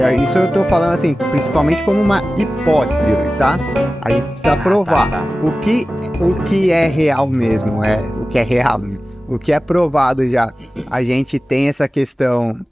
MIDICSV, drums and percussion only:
0, 0, Header, 1, 2, 480
1, 0, Start_track
1, 0, Key_signature, 1, "major"
1, 0, Tempo, 340909
1, 1456, Time_signature, 4, 2, 24, 8
1, 17145, End_track
2, 0, Start_track
2, 0, Title_t, "Drums"
2, 14, Note_on_c, 9, 63, 57
2, 16, Note_on_c, 9, 70, 66
2, 155, Note_off_c, 9, 63, 0
2, 157, Note_off_c, 9, 70, 0
2, 254, Note_on_c, 9, 70, 31
2, 256, Note_on_c, 9, 75, 61
2, 257, Note_on_c, 9, 63, 30
2, 395, Note_off_c, 9, 70, 0
2, 397, Note_off_c, 9, 75, 0
2, 398, Note_off_c, 9, 63, 0
2, 493, Note_on_c, 9, 70, 63
2, 634, Note_off_c, 9, 70, 0
2, 733, Note_on_c, 9, 70, 54
2, 736, Note_on_c, 9, 63, 26
2, 874, Note_off_c, 9, 70, 0
2, 877, Note_off_c, 9, 63, 0
2, 971, Note_on_c, 9, 70, 69
2, 977, Note_on_c, 9, 63, 86
2, 978, Note_on_c, 9, 75, 58
2, 1111, Note_off_c, 9, 70, 0
2, 1118, Note_off_c, 9, 63, 0
2, 1118, Note_off_c, 9, 75, 0
2, 1216, Note_on_c, 9, 70, 28
2, 1217, Note_on_c, 9, 63, 73
2, 1357, Note_off_c, 9, 70, 0
2, 1358, Note_off_c, 9, 63, 0
2, 1453, Note_on_c, 9, 70, 68
2, 1457, Note_on_c, 9, 63, 30
2, 1593, Note_off_c, 9, 70, 0
2, 1597, Note_off_c, 9, 63, 0
2, 1694, Note_on_c, 9, 63, 33
2, 1834, Note_off_c, 9, 63, 0
2, 1937, Note_on_c, 9, 70, 73
2, 1938, Note_on_c, 9, 63, 95
2, 1939, Note_on_c, 9, 75, 64
2, 2078, Note_off_c, 9, 63, 0
2, 2078, Note_off_c, 9, 70, 0
2, 2080, Note_off_c, 9, 75, 0
2, 2176, Note_on_c, 9, 63, 31
2, 2181, Note_on_c, 9, 70, 28
2, 2317, Note_off_c, 9, 63, 0
2, 2322, Note_off_c, 9, 70, 0
2, 2419, Note_on_c, 9, 75, 61
2, 2422, Note_on_c, 9, 70, 67
2, 2560, Note_off_c, 9, 75, 0
2, 2563, Note_off_c, 9, 70, 0
2, 2652, Note_on_c, 9, 63, 29
2, 2793, Note_off_c, 9, 63, 0
2, 2895, Note_on_c, 9, 63, 88
2, 2899, Note_on_c, 9, 70, 65
2, 3036, Note_off_c, 9, 63, 0
2, 3040, Note_off_c, 9, 70, 0
2, 3131, Note_on_c, 9, 63, 78
2, 3138, Note_on_c, 9, 70, 29
2, 3271, Note_off_c, 9, 63, 0
2, 3279, Note_off_c, 9, 70, 0
2, 3369, Note_on_c, 9, 63, 32
2, 3375, Note_on_c, 9, 70, 69
2, 3379, Note_on_c, 9, 75, 66
2, 3510, Note_off_c, 9, 63, 0
2, 3516, Note_off_c, 9, 70, 0
2, 3519, Note_off_c, 9, 75, 0
2, 3613, Note_on_c, 9, 63, 30
2, 3618, Note_on_c, 9, 70, 49
2, 3754, Note_off_c, 9, 63, 0
2, 3759, Note_off_c, 9, 70, 0
2, 3848, Note_on_c, 9, 63, 55
2, 3855, Note_on_c, 9, 70, 66
2, 3989, Note_off_c, 9, 63, 0
2, 3996, Note_off_c, 9, 70, 0
2, 4094, Note_on_c, 9, 63, 33
2, 4094, Note_on_c, 9, 75, 63
2, 4102, Note_on_c, 9, 70, 30
2, 4235, Note_off_c, 9, 63, 0
2, 4235, Note_off_c, 9, 75, 0
2, 4243, Note_off_c, 9, 70, 0
2, 4337, Note_on_c, 9, 70, 66
2, 4478, Note_off_c, 9, 70, 0
2, 4573, Note_on_c, 9, 63, 29
2, 4714, Note_off_c, 9, 63, 0
2, 4813, Note_on_c, 9, 63, 86
2, 4813, Note_on_c, 9, 75, 55
2, 4821, Note_on_c, 9, 70, 68
2, 4953, Note_off_c, 9, 75, 0
2, 4954, Note_off_c, 9, 63, 0
2, 4962, Note_off_c, 9, 70, 0
2, 5056, Note_on_c, 9, 63, 80
2, 5058, Note_on_c, 9, 70, 29
2, 5197, Note_off_c, 9, 63, 0
2, 5199, Note_off_c, 9, 70, 0
2, 5292, Note_on_c, 9, 63, 94
2, 5292, Note_on_c, 9, 75, 84
2, 5301, Note_on_c, 9, 70, 98
2, 5433, Note_off_c, 9, 63, 0
2, 5433, Note_off_c, 9, 75, 0
2, 5442, Note_off_c, 9, 70, 0
2, 5774, Note_on_c, 9, 63, 84
2, 5774, Note_on_c, 9, 75, 90
2, 5775, Note_on_c, 9, 70, 91
2, 5914, Note_off_c, 9, 75, 0
2, 5915, Note_off_c, 9, 63, 0
2, 5916, Note_off_c, 9, 70, 0
2, 6254, Note_on_c, 9, 63, 88
2, 6256, Note_on_c, 9, 75, 93
2, 6258, Note_on_c, 9, 70, 95
2, 6395, Note_off_c, 9, 63, 0
2, 6396, Note_off_c, 9, 75, 0
2, 6399, Note_off_c, 9, 70, 0
2, 6973, Note_on_c, 9, 63, 83
2, 6974, Note_on_c, 9, 75, 93
2, 6977, Note_on_c, 9, 70, 87
2, 7114, Note_off_c, 9, 63, 0
2, 7115, Note_off_c, 9, 75, 0
2, 7118, Note_off_c, 9, 70, 0
2, 7208, Note_on_c, 9, 63, 32
2, 7214, Note_on_c, 9, 70, 65
2, 7215, Note_on_c, 9, 75, 64
2, 7349, Note_off_c, 9, 63, 0
2, 7355, Note_off_c, 9, 70, 0
2, 7356, Note_off_c, 9, 75, 0
2, 7451, Note_on_c, 9, 63, 28
2, 7451, Note_on_c, 9, 70, 53
2, 7592, Note_off_c, 9, 63, 0
2, 7592, Note_off_c, 9, 70, 0
2, 7686, Note_on_c, 9, 63, 55
2, 7692, Note_on_c, 9, 70, 67
2, 7827, Note_off_c, 9, 63, 0
2, 7833, Note_off_c, 9, 70, 0
2, 7928, Note_on_c, 9, 63, 31
2, 7931, Note_on_c, 9, 75, 61
2, 7938, Note_on_c, 9, 70, 29
2, 8069, Note_off_c, 9, 63, 0
2, 8072, Note_off_c, 9, 75, 0
2, 8079, Note_off_c, 9, 70, 0
2, 8170, Note_on_c, 9, 63, 32
2, 8175, Note_on_c, 9, 70, 66
2, 8310, Note_off_c, 9, 63, 0
2, 8316, Note_off_c, 9, 70, 0
2, 8407, Note_on_c, 9, 63, 30
2, 8413, Note_on_c, 9, 70, 52
2, 8548, Note_off_c, 9, 63, 0
2, 8554, Note_off_c, 9, 70, 0
2, 8650, Note_on_c, 9, 63, 84
2, 8650, Note_on_c, 9, 75, 52
2, 8654, Note_on_c, 9, 70, 64
2, 8791, Note_off_c, 9, 63, 0
2, 8791, Note_off_c, 9, 75, 0
2, 8794, Note_off_c, 9, 70, 0
2, 8892, Note_on_c, 9, 70, 27
2, 8893, Note_on_c, 9, 63, 81
2, 9033, Note_off_c, 9, 70, 0
2, 9034, Note_off_c, 9, 63, 0
2, 9127, Note_on_c, 9, 70, 65
2, 9133, Note_on_c, 9, 63, 30
2, 9268, Note_off_c, 9, 70, 0
2, 9274, Note_off_c, 9, 63, 0
2, 9371, Note_on_c, 9, 70, 56
2, 9372, Note_on_c, 9, 63, 29
2, 9512, Note_off_c, 9, 70, 0
2, 9513, Note_off_c, 9, 63, 0
2, 9610, Note_on_c, 9, 63, 83
2, 9610, Note_on_c, 9, 70, 67
2, 9610, Note_on_c, 9, 75, 55
2, 9751, Note_off_c, 9, 63, 0
2, 9751, Note_off_c, 9, 70, 0
2, 9751, Note_off_c, 9, 75, 0
2, 9848, Note_on_c, 9, 63, 31
2, 9853, Note_on_c, 9, 70, 29
2, 9989, Note_off_c, 9, 63, 0
2, 9994, Note_off_c, 9, 70, 0
2, 10088, Note_on_c, 9, 75, 62
2, 10090, Note_on_c, 9, 63, 31
2, 10094, Note_on_c, 9, 70, 68
2, 10229, Note_off_c, 9, 75, 0
2, 10231, Note_off_c, 9, 63, 0
2, 10235, Note_off_c, 9, 70, 0
2, 10329, Note_on_c, 9, 70, 54
2, 10331, Note_on_c, 9, 63, 29
2, 10469, Note_off_c, 9, 70, 0
2, 10471, Note_off_c, 9, 63, 0
2, 10562, Note_on_c, 9, 70, 66
2, 10567, Note_on_c, 9, 63, 85
2, 10703, Note_off_c, 9, 70, 0
2, 10708, Note_off_c, 9, 63, 0
2, 10807, Note_on_c, 9, 70, 28
2, 10810, Note_on_c, 9, 63, 74
2, 10948, Note_off_c, 9, 70, 0
2, 10951, Note_off_c, 9, 63, 0
2, 11044, Note_on_c, 9, 70, 86
2, 11046, Note_on_c, 9, 75, 90
2, 11047, Note_on_c, 9, 64, 87
2, 11185, Note_off_c, 9, 70, 0
2, 11187, Note_off_c, 9, 75, 0
2, 11188, Note_off_c, 9, 64, 0
2, 17145, End_track
0, 0, End_of_file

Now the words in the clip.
É, isso eu tô falando assim, principalmente como uma hipótese, Yuri, tá? A gente precisa Ah, provar. tá, tá. O que, Vai o que é real mesmo, é o que é real, né? o que é provado já. A gente tem essa questão